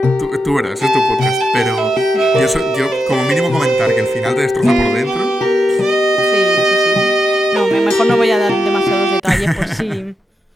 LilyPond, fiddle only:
\new Staff \with { instrumentName = "Fiddle" } { \time 12/8 \key g \dorian \tempo 4. = 52 r4 a''8 g''16 a''16 g''16 e''16 g''16 e''16 d''16 e''16 d''16 c''16 d''16 c''16 c''4 r8 | f'8 g'8 bes'8 ees''2~ ees''16 bes'8 bes'8. g'4 | }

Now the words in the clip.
tú, tú verás, es tu podcast. Pero yo, so- yo como mínimo comentar que el final te destroza por dentro. Sí, eso sí. No, me- mejor no voy a dar demasiados detalles por si,